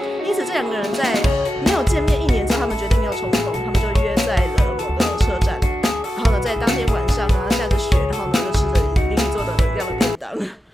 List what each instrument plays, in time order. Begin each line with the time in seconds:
0.00 overdriven electric guitar F#3 A3 C#4 F#4, clean electric guitar C#4 G#4
0.19 clean electric guitar D#4 F#4
0.40 overdriven electric guitar B2 D#3 B3 C#4 F#4, clean electric guitar F#4 A4
0.61 overdriven electric guitar B3 C#4 F#4, clean electric guitar E4 G#4
0.83 overdriven electric guitar D#3 B3 C#4 F#4, snare
0.93 snare
1.03 overdriven electric guitar B3 C#4 F#4, clean electric guitar D#4 F#4, snare
1.14 snare
1.24 upright bass C#2, clean electric guitar G#4 C#5, kick, crash
1.45 clean electric guitar F#4 A4, closed hi-hat
1.56 upright bass C#2
1.66 upright bass D#2, clean electric guitar E4 G#4, snare, closed hi-hat
1.87 upright bass C#2, clean electric guitar E4 G#4, kick, closed hi-hat
2.08 kick, snare, closed hi-hat
2.29 clean electric guitar D#4 F#4, kick, closed hi-hat
2.50 clean electric guitar E4 G#4, snare, closed hi-hat
2.70 upright bass A1, clean electric guitar E4 A4, open hi-hat
2.91 clean electric guitar E4 B4, kick, closed hi-hat
3.12 clean electric guitar F#4 A4, closed hi-hat
3.22 upright bass A1
3.33 upright bass A1, clean electric guitar E4 G#4, snare, closed hi-hat
3.53 upright bass B1, clean electric guitar F#4 A4, closed hi-hat
3.74 clean electric guitar E4 A4, kick, snare, closed hi-hat
3.95 clean electric guitar A4 C#5, kick, closed hi-hat
4.17 snare, closed hi-hat
4.37 clean electric guitar F#4 A4, kick, open hi-hat
4.58 upright bass D2, clean electric guitar F#4 B4, kick, closed hi-hat
4.79 clean electric guitar F#4 A4, closed hi-hat
4.89 upright bass D2
4.99 upright bass E2, clean electric guitar D4 G#4, snare, closed hi-hat
5.20 upright bass D2, clean electric guitar F#4 A4, kick, closed hi-hat
5.41 kick, closed hi-hat
5.62 clean electric guitar D4 F#4, kick, closed hi-hat
5.83 clean electric guitar D4 G#4, snare, closed hi-hat
6.04 clean electric guitar F#4 A4, open hi-hat
6.25 upright bass B1, clean electric guitar F#4 B4, kick, closed hi-hat
6.46 clean electric guitar E4 G#4, closed hi-hat
6.56 upright bass B1
6.66 upright bass C#2, clean electric guitar D4 F#4, snare, closed hi-hat
6.87 upright bass B1, clean electric guitar E4 G#4, kick, closed hi-hat
7.08 clean electric guitar D4 G#4, kick, snare, closed hi-hat
7.29 clean electric guitar G#4 B4, kick, closed hi-hat
7.50 snare, closed hi-hat
7.71 clean electric guitar E4 G#4, kick, open hi-hat
7.92 upright bass C#2, clean electric guitar G#4 C#5, kick, closed hi-hat
8.13 clean electric guitar F#4 A4, closed hi-hat
8.23 upright bass C#2
8.33 upright bass D#2, clean electric guitar E4 G#4, snare, closed hi-hat
8.54 upright bass C#2, clean electric guitar E4 G#4, kick, closed hi-hat
8.75 kick, snare, closed hi-hat
8.96 clean electric guitar D#4 F#4, kick, closed hi-hat
9.17 clean electric guitar E4 G#4, snare, closed hi-hat
9.38 upright bass A1, clean electric guitar E4 A4, open hi-hat
9.59 clean electric guitar E4 B4, kick, closed hi-hat
9.79 clean electric guitar F#4 A4, closed hi-hat
9.90 upright bass A1
10.00 clean electric guitar E4 G#4, snare, closed hi-hat